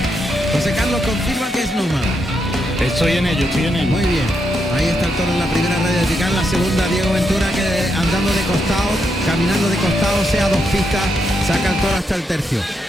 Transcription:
<<
  \new Staff \with { instrumentName = "Lead electric guitar" } { \time 4/4 \key b \minor \tempo 4 = 120 e''8 d''4 d''8 e''8 fis''4 r8 | r8 b'4 d''4 e''4 fis''8 | r8 d''4. fis''8 g''4 a''8 | r8 b'4. d''8 e''4 fis''8 |
b'2. r8 d''8~ | d''4 g''4 fis''8 g''4. | }
  \new Staff \with { instrumentName = "Distorted electric guitar" } { \clef bass \time 4/4 \key b \minor <a, e>16 <b,, fis,>16 <b,, fis,>16 <b,, fis,>16 <b,, fis,>16 <b,, fis,>16 <e, b,>16 <b,, fis,>16 <b,, fis,>16 <b,, fis,>16 r4. | <b,, fis,>16 <b,, fis,>16 <b,, fis,>16 <b,, fis,>16 <b,, fis,>16 <b,, fis,>16 <fis, cis>16 <b,, fis,>16 <b,, fis,>16 <b,, fis,>16 <b,, fis,>16 <b,, fis,>16 <b,, fis,>16 <b,, fis,>16 <b,, fis,>16 <b,, fis,>16 | <d, a, d>8 <b,, fis, b,>4 <d, a, d>8 <b,, fis, b,>4 <a, e a>4 | <b,, fis,>16 <b,, fis,>16 <b,, fis,>16 <b,, fis,>16 <b,, fis,>16 <b,, fis,>16 <fis, cis>16 <b,, fis,>16 <b,, fis,>16 <b,, fis,>16 <b,, fis,>16 <b,, fis,>16 <b,, fis,>16 <b,, fis,>16 <b,, fis,>16 <b,, fis,>16 |
<d, a, d>8 <b,, fis, b,>4 <d, a, d>8 <b,, fis, b,>4 <a, e a>4 | <g, d g>2.~ <g, d g>8 <g, d g>8 | }
  \new Staff \with { instrumentName = "Distorted electric guitar" } { \clef bass \time 4/4 \key b \minor <a, e>16 <b,, fis,>16 <b,, fis,>16 <b,, fis,>16 <b,, fis,>16 <b,, fis,>16 <e, b,>16 <b,, fis,>16 <b,, fis,>16 <b,, fis,>16 r4. | <b,, fis,>16 <b,, fis,>16 <b,, fis,>16 <b,, fis,>16 <b,, fis,>16 <b,, fis,>16 <fis, cis>16 <b,, fis,>16 <b,, fis,>16 <b,, fis,>16 <b,, fis,>16 <b,, fis,>16 <b,, fis,>16 <b,, fis,>16 <b,, fis,>16 <b,, fis,>16 | <d, a, d>8 <b,, fis, b,>4 <d, a, d>8 <b,, fis, b,>4 <a, e a>4 | <b,, fis,>16 <b,, fis,>16 <b,, fis,>16 <b,, fis,>16 <b,, fis,>16 <b,, fis,>16 <fis, cis>16 <b,, fis,>16 <b,, fis,>16 <b,, fis,>16 <b,, fis,>16 <b,, fis,>16 <b,, fis,>16 <b,, fis,>16 <b,, fis,>16 <b,, fis,>16 |
<d, a, d>8 <b,, fis, b,>4 <d, a, d>8 <b,, fis, b,>4 <a, e a>4 | <g, d g>2 <g, d g>2 | }
  \new Staff \with { instrumentName = "Distorted electric guitar" } { \clef bass \time 4/4 \key b \minor <a, e>16 <b,, fis,>16 <b,, fis,>16 <b,, fis,>16 <b,, fis,>16 <b,, fis,>16 <e, b,>16 <b,, fis,>16 <b,, fis,>16 <b,, fis,>16 r4. | <b,, fis,>16 <b,, fis,>16 <b,, fis,>16 <b,, fis,>16 <b,, fis,>16 <b,, fis,>16 <fis, cis>16 <b,, fis,>16 <b,, fis,>16 <b,, fis,>16 <b,, fis,>16 <b,, fis,>16 <b,, fis,>16 <b,, fis,>16 <b,, fis,>16 <b,, fis,>16 | <d, a, d>8 <b,, fis, b,>4 <d, a, d>8 <b,, fis, b,>4 <a, e a>4 | <b,, fis,>16 <b,, fis,>16 <b,, fis,>16 <b,, fis,>16 <b,, fis,>16 <b,, fis,>16 <fis, cis>16 <b,, fis,>16 <b,, fis,>16 <b,, fis,>16 <b,, fis,>16 <b,, fis,>16 <b,, fis,>16 <b,, fis,>16 <b,, fis,>16 <b,, fis,>16 |
<d, a, d>8 <b,, fis, b,>4 <d, a, d>8 <b,, fis, b,>4 <a, e a>4 | r1 | }
  \new Staff \with { instrumentName = "Fingered electric bass" } { \clef bass \time 4/4 \key b \minor a,,16 b,,,16 b,,,16 b,,,16 b,,,16 b,,,16 e,,16 b,,,16 b,,,16 b,,,16 r4. | b,,,16 b,,,16 b,,,16 b,,,16 b,,,16 b,,,16 fis,,16 b,,,16 b,,,16 b,,,16 b,,,16 b,,,16 b,,,16 b,,,16 b,,,16 b,,,16 | d,,8 b,,,4 d,,8 b,,,4 a,,4 | b,,,16 b,,,16 b,,,16 b,,,16 b,,,16 b,,,16 fis,,16 b,,,16 b,,,16 b,,,16 b,,,16 b,,,16 b,,,16 b,,,16 b,,,16 b,,,16 |
d,,8 b,,,4 d,,8 b,,,4 a,,4 | g,,8 g,,8 g,,8 g,,8 g,,8 g,,8 d,8 d,,8 | }
  \new DrumStaff \with { instrumentName = "Drums" } \drummode { \time 4/4 <hho bd>4 <hho sn>8 bd8 <hho bd>4 <hho sn>8 sn16 tomfh16 | <hho bd>4 <hho sn>8 bd8 <hho bd>8. bd16 <hho sn>4 | <hho bd>8 bd8 <hho sn>8 bd8 <hho bd>4 <hho sn>4 | <hho bd>4 <hho sn>8 bd8 <hho bd>8. bd16 <hho sn>4 |
<hho bd>8 bd8 <hho sn>8 bd8 <hho bd>4 <hho sn>4 | <cymc bd>16 bd16 <cymc bd>16 bd16 <cymc bd sn>16 bd16 <cymc bd>16 bd16 <cymc bd>16 bd16 <cymc bd>16 bd16 <cymc bd sn>16 bd16 <cymc bd>16 bd16 | }
>>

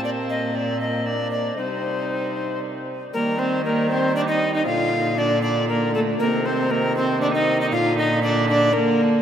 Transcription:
<<
  \new Staff \with { instrumentName = "Recorder" } { \time 3/4 \key bes \mixolydian \tempo 4 = 117 d''8 ees''8 d''8 ees''8 d''8 d''8 | c''2 r4 | bes'8 c''8 bes'8 c''8 d''16 ees''8 ees''16 | f''4 d''8 d''8 bes'8 a'8 |
bes'8 c''8 bes'8 c''8 d''16 ees''8 ees''16 | f''8 ees''8 d''8 d''8 bes'4 | }
  \new Staff \with { instrumentName = "Viola" } { \time 3/4 \key bes \mixolydian c'2 d'4 | ees'2~ ees'8 r8 | bes8 c'8 bes8 c'8 d'16 ees'8 ees'16 | f'4 d'8 d'8 bes8 a8 |
bes8 c'8 bes8 c'8 d'16 ees'8 ees'16 | f'8 ees'8 d'8 d'8 bes4 | }
  \new Staff \with { instrumentName = "Trombone" } { \clef bass \time 3/4 \key bes \mixolydian bes4 bes2 | g2~ g8 r8 | g4 g2 | d4 d4 d4 |
ees2. | d4 d4 d4 | }
  \new Staff \with { instrumentName = "Cello" } { \clef bass \time 3/4 \key bes \mixolydian bes,2. | c2~ c8 r8 | ees2. | bes,2. |
c2. | bes,2. | }
>>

